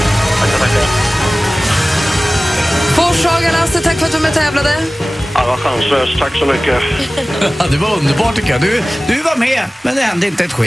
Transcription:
<<
  \new Staff \with { instrumentName = "Clean electric guitar" } { \time 4/4 \key fis \major \tempo 4 = 157 cis''8 ais'8 ais'8 gis'8 fis'8 ais'8 gis'8 fis'8 | cis''8 ais'8 ais'8 gis'8 fis'8 ais'8 gis'8 fis'8 | b'8 ais'8 ais'8 gis'8 fis'8 ais'8 gis'8 fis'8 | b'8 ais'8 ais'8 gis'8 fis'8 ais'8 gis'8 fis'8 |
cis''8 ais'8 ais'8 gis'8 fis'8 ais'8 gis'8 fis'8 | cis''8 ais'8 ais'8 gis'8 fis'8 ais'8 gis'8 fis'8 | }
  \new Staff \with { instrumentName = "Picked electric bass" } { \clef bass \time 4/4 \key fis \major fis,8 fis,8 fis,8 fis,8 fis,8 fis,8 fis,8 fis,8 | fis,8 fis,8 fis,8 fis,8 fis,8 fis,8 fis,8 gis,,8~ | gis,,8 gis,,8 gis,,8 gis,,8 gis,,8 gis,,8 gis,,8 gis,,8 | gis,,8 gis,,8 gis,,8 gis,,8 gis,,8 gis,,8 gis,,8 dis,8~ |
dis,8 dis,8 dis,8 dis,8 dis,8 dis,8 dis,8 dis,8 | dis,8 dis,8 dis,8 dis,8 dis,8 dis,8 dis,8 dis,8 | }
  \new DrumStaff \with { instrumentName = "Drums" } \drummode { \time 4/4 <cymc bd>8 hh8 <hh sn>8 <hh bd>8 <hh bd>8 hh8 <hh sn>8 hho8 | <hh bd>8 hh8 <hh sn>8 <hh bd>8 <hh bd>8 hh8 <hh sn>8 hho8 | <hh bd>8 hh8 <hh sn>8 <hh bd>8 <hh bd>8 hh8 <hh sn>8 hho8 | <hh bd>8 hh8 <hh sn>8 <hh bd>8 <hh bd>8 hh8 <hh sn>8 hh8 |
<hh bd>8 hh8 <hh sn>8 <hh bd>8 <hh bd>8 hh8 <hh sn>8 hho8 | <hh bd>8 hh8 <hh sn>8 <hh bd>8 <hh bd>8 hh8 <hh sn>8 hho8 | }
>>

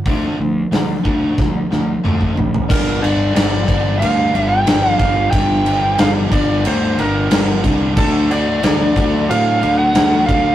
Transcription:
<<
  \new Staff \with { instrumentName = "Electric slide guitar" } { \time 4/4 \key d \phrygian \tempo 4 = 91 r1 | \key g \minor bes'8 d''8 d''4 f''8. g''8. f''8 | g''4 f''8 d''8 c''8 bes'4 r8 | a'8 d''8 d''4 f''8. fis''8. f''8 | }
  \new Staff \with { instrumentName = "Reed electric piano" } { \time 4/4 \key d \phrygian r1 | \key g \minor <d' g' bes' d''>8 <d' g' bes' d''>8 <d' g' bes' c''>8 <d' g' bes' c''>8 <d' g' bes' d''>8 <d' g' bes' e''>8 <d' g' bes' d''>8 <d' g' bes' f''>8 | <d' g' bes' e''>8 <d' g' bes' c''>8 <d' g' bes' d''>8 <d' g' bes' d''>8 <d' g' bes' d''>8 <d' g' bes' d''>8 <d' g' bes' d''>8 <d' g' bes' d''>8 | <d' fis' a' d''>8 <d' fis' a' d''>8 <d' fis' a' d''>8 <d' fis' a' d''>8 <d' fis' a' c''>8 <d' fis' a' d''>8 <d' fis' a' d''>8 <d' fis' a' c''>8 | }
  \new Staff \with { instrumentName = "Distorted electric guitar" } { \clef bass \time 4/4 \key d \phrygian <d f a>8 <d f>8 <d f>8 <d f a>8 <d f>8 <d f>8 <d f a>8 <d f>8 | \key g \minor <g, d g bes d'>8 <g, d g bes d'>8 <g, d g bes d'>8 <g, d g bes d'>8 <g, d g bes d'>8 <g, d g bes d'>8 <g, d g bes d'>8 <g, d g bes d'>8 | <g, d g bes d'>8 <g, d g bes d'>8 <g, d g bes d'>8 <g, d g bes d'>8 <g, d g bes d'>8 <g, d g bes d'>8 <g, d g bes d'>8 <g, d g bes d'>8 | <d fis a d'>8 <d fis a d'>8 <d fis a d'>8 <d fis a d'>8 <d fis a d'>8 <d fis a d'>8 <d fis a d'>8 <d fis a d'>8 | }
  \new Staff \with { instrumentName = "Overdriven electric guitar" } { \clef bass \time 4/4 \key d \phrygian <d a d'>8 <d a>8 <d a>8 <d a d'>8 <d a>8 <d a>8 <d a d'>8 <d a>8 | \key g \minor <g, d g>8 <g, d g>8 <g, d g>8 <g, d g>8 <g, d g>8 <g, d g>8 <g, d g>8 <g, d g>8 | <g, d g>8 <g, d g>8 <g, d g>8 <g, d g>8 <g, d g>8 <g, d g>8 <g, d g>8 <g, d g>8 | <d a d'>8 <d a d'>8 <d a d'>8 <d a d'>8 <d a d'>8 <d a d'>8 <d a d'>8 <d a d'>8 | }
  \new Staff \with { instrumentName = "Fingered electric bass" } { \clef bass \time 4/4 \key d \phrygian d,8 d,8 d,8 d,8 d,8 d,8 d,8 a,,8 | \key g \minor g,,4 g,,8 g,,8 d,8 g,,8 g,,8 g,,8 | g,,4 g,,8 g,,8 d,8 g,,8 g,,8 c,8 | d,4 d,8 d,8 a,8 d,8 d,8 d,8 | }
  \new DrumStaff \with { instrumentName = "Drums" } \drummode { \time 4/4 <hho bd>4 <hho sn>8 bd8 <bd sn>8 sn8 toml16 bd16 tomfh16 tomfh16 | <cymc bd>8 cymc8 <cymc sn>8 <cymc bd>8 cymc8 cymc8 <cymc sn>8 <cymc bd>8 | <cymc bd>8 cymc8 <cymc sn>8 <cymc bd>8 cymc8 cymc8 <cymc sn>8 <cymc bd>8 | <cymc bd>8 cymc8 <cymc sn>8 <cymc bd>8 cymc8 cymc8 <cymc sn>8 <cymc bd>8 | }
>>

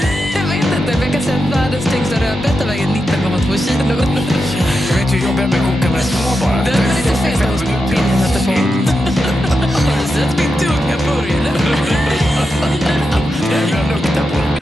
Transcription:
<<
  \new Staff \with { instrumentName = "Distorted electric guitar" } { \clef bass \time 4/4 \key g \mixolydian \tempo 4 = 98 g,8 d8 f8 b8 d8 f8 b8 f'8 | g,8 d8 f8 b8 d8 f8 b8 f'8 | c8 c8 g8 b8 c8 g8 b8 e'8 | c8 c8 g8 b8 c8 g8 b8 e'8 |
d8 f8 c'8 d'8 f8 c'8 d'8 a'8 | d8 f8 c'8 d'8 f8 c'8 d'8 a'8 | }
  \new Staff \with { instrumentName = "Picked electric bass" } { \clef bass \time 4/4 \key g \mixolydian g,,8 g,,8 g,,8 g,,8 g,,8 g,,8 g,,8 g,,8 | g,,8 g,,8 g,,4 d,8 g,,8 g,,8 g,,8 | c,8 c,8 c,8 c,8 c,8 c,8 c,8 c,8 | c,8 c,8 c,4 g,8 c,8 c,8 c,8 |
d,8 d,8 d,8 d,8 d,8 d,8 d,8 d,8 | d,8 d,8 d,4 a,8 d,8 d,8 d,8 | }
  \new DrumStaff \with { instrumentName = "Drums" } \drummode { \time 4/4 <hho bd>8 hho8 <hho sn>8 <hho bd>16 sn16 hho8 <hho bd>8 <hho sn>8 <hho bd>8 | <hho bd>8 hho8 <hho sn>8 <hho bd>16 sn16 hho8 <hho bd>8 <hho sn>8 <hho bd>8 | <hho bd>8 hho8 <hho sn>8 <hho bd>8 hho8 <hho bd>8 <hho sn>8 <hho bd>8 | <hho bd>8 hho8 <hho sn>8 <hho bd>8 hho8 <hho bd>8 <hho sn>8 <hho bd>8 |
<hho bd>8 hho8 <hho sn>8 <hho bd>16 sn16 hho8 <hho bd>8 <hho sn>8 <hho bd>8 | <hho bd>8 hho8 <hho sn>8 <hho bd>16 sn16 hho8 <hho bd>8 <hho sn>8 <hho bd>8 | }
>>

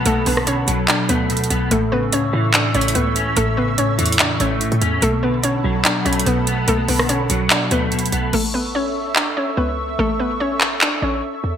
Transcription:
<<
  \new Staff \with { instrumentName = "Analog synth pad" } { \time 4/4 \key a \major \tempo 4 = 145 << { <fis'' a'' b''>1 | <e'' cis''' e'''>1~ | <e'' cis''' e'''>1 | <fis'' a'' b''>1~ |
<fis'' a'' b''>1 | <e'' cis''' e'''>1~ | <e'' cis''' e'''>1 | } \\ { a'1~ | a'1~ | a'1 | a'1~ |
a'1 | a'1~ | a'1 | } >> }
  \new Staff \with { instrumentName = "Synth pluck" } { \time 4/4 \key a \major <a a'>8 <b b'>8 <cis' cis''>4 <d' d''>8 <b b'>4. | <a a'>8 <b b'>8 <cis' cis''>4 <d' d''>8 <cis' cis''>8 <b b'>4 | <a a'>8 <b b'>8 <cis' cis''>4 <d' d''>8 <cis' cis''>4. | <a a'>8 <b b'>8 <cis' cis''>4 <d' d''>8 <cis' cis''>8 <b b'>4 |
<a a'>8 <b b'>8 <cis' cis''>4 <d' d''>8 <b b'>4. | <a a'>8 <b b'>8 <cis' cis''>4 <d' d''>8 <cis' cis''>8 <b b'>4 | <a a'>8 <b b'>8 <cis' cis''>4 <d' d''>8 <cis' cis''>4. | }
  \new Staff \with { instrumentName = "Clean electric guitar" } { \clef bass \time 4/4 \key a \major <b, a b>8 d8 b,8 fis8 b,8 a8 b,8 b8 | a,8 cis8 a,8 e8 a,8 a8 a,8 cis'8 | a,8 cis8 a,8 e8 a,8 a8 a,8 cis'8 | b,8 d8 b,8 fis8 b,8 a8 b,8 b8 |
b,8 d8 b,8 fis4 a8 b,8 b8 | r1 | r1 | }
  \new Staff \with { instrumentName = "808-style bass" } { \clef bass \time 4/4 \key a \major b,,8 b,,4 b,,8 r8 d,4 b,,8 | a,,4 cis,8 a,4 a,,8 cis,4 | a,,4. e,4 a,,8. a,16 e,8 | b,,4. b,,8 r8 b,,8 b,,4 |
b,,8 b,,4 b,,8 r8 d,4 b,,8 | a,,2~ a,,16 cis,8. cis,4 | a,,2~ a,,8 a,,8 r8 e,8 | }
  \new DrumStaff \with { instrumentName = "Drums" } \drummode { \time 4/4 hh8 hho16 ss16 hh8 hh8 <hc hh>8 hh8 \tuplet 3/2 { hh16 hh16 hh16 hh16 r16 r16 } | hh4 hh4 \tuplet 3/2 { <hc hh>16 r16 r16 hh16 hh16 hh16 } hh8 hh8 | hh4 \tuplet 3/2 { hh16 r16 r16 hh16 hh16 hh16 } <hc hh>8 hh8 hh16 hh16 hh8 | hh4 hh4 \tuplet 3/2 { <hc hh>16 r16 r16 hh16 hh16 hh16 } hh8 hh8 |
hh8 hho16 ss16 hh8 hh8 <hc hh>8 hh8 \tuplet 3/2 { hh16 hh16 hh16 hh16 r16 r16 } | cymc4 r4 hc4 r4 | r4 r8 hc8 hc4 r4 | }
>>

